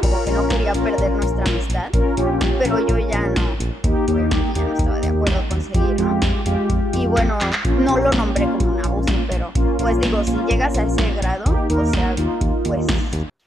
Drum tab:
CC |x---------------|----------------|----------------|----------------|
HH |x-x-x-x-x-x-x-x-|x-x-x-x-x-x-x-x-|x-x-x-x-x-x-x-x-|x-x-x-x-x-x-x-x-|
CP |----------------|----------------|----------------|------------x-xx|
SD |----o-------o---|----o-------o---|----o-------o---|----o-----------|
BD |o---o---o---o---|o---o---o---o---|o---o---o---o---|o---o---o---o---|

CC |----------------|----------------|----------------|
HH |x-x-x-x-x-x-x-x-|x-x-x-x-x-x-x-x-|x-x-x-x-x-x-x-x-|
CP |----------------|----------------|----------------|
SD |----o-------o---|----o-------o---|----o-------o---|
BD |o---o---o---o---|o---o---o---o---|o---o---o---o---|